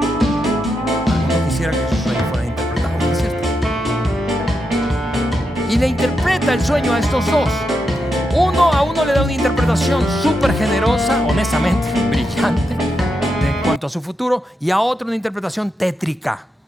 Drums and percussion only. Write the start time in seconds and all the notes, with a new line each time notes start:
0.02 closed hi-hat
0.20 kick, snare, closed hi-hat
0.44 closed hi-hat
0.64 closed hi-hat
0.87 closed hi-hat
1.07 kick, snare, closed hi-hat
1.30 closed hi-hat
1.49 closed hi-hat
1.73 closed hi-hat
1.92 kick, snare
2.06 snare
2.19 floor tom
2.34 kick, closed hi-hat
2.58 closed hi-hat
2.76 kick, cross-stick, closed hi-hat
3.00 closed hi-hat
3.20 kick, closed hi-hat
3.43 closed hi-hat
3.62 kick, cross-stick, closed hi-hat
3.85 closed hi-hat
4.05 kick, closed hi-hat
4.29 closed hi-hat
4.48 kick, cross-stick, closed hi-hat
4.72 closed hi-hat
4.81 cross-stick
4.90 kick, closed hi-hat
5.14 closed hi-hat
5.32 kick, cross-stick, closed hi-hat
5.55 open hi-hat
5.75 kick, closed hi-hat
5.98 closed hi-hat
6.18 kick, cross-stick, closed hi-hat
6.42 closed hi-hat
6.61 kick, closed hi-hat
6.84 closed hi-hat
7.02 kick, cross-stick, closed hi-hat
7.26 closed hi-hat
7.46 kick, closed hi-hat
7.69 closed hi-hat
7.88 kick, cross-stick, closed hi-hat
8.12 closed hi-hat
8.30 kick, closed hi-hat
8.54 closed hi-hat
8.72 kick, cross-stick, closed hi-hat
8.95 closed hi-hat
9.15 kick, closed hi-hat
9.38 closed hi-hat
9.57 kick, cross-stick, closed hi-hat
9.81 closed hi-hat
10.00 kick, closed hi-hat
10.24 closed hi-hat
10.42 kick, cross-stick, closed hi-hat
10.65 cross-stick, closed hi-hat
10.86 kick, closed hi-hat
11.10 closed hi-hat
11.29 kick, cross-stick, closed hi-hat
11.52 closed hi-hat
11.62 cross-stick
11.71 kick, closed hi-hat
11.95 closed hi-hat
12.14 kick, cross-stick, closed hi-hat
12.37 closed hi-hat
12.57 kick, closed hi-hat
12.80 closed hi-hat
12.99 kick, cross-stick, closed hi-hat
13.22 closed hi-hat
13.41 kick, closed hi-hat
13.64 closed hi-hat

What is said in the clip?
Algunos quisieran que sus sueños fueran interpretados, ¿no es cierto? Y le interpreta el sueño a estos dos. Uno a uno le da una interpretación súper generosa, honestamente, brillante, de, en cuanto a su futuro, y a otro una interpretación tétrica.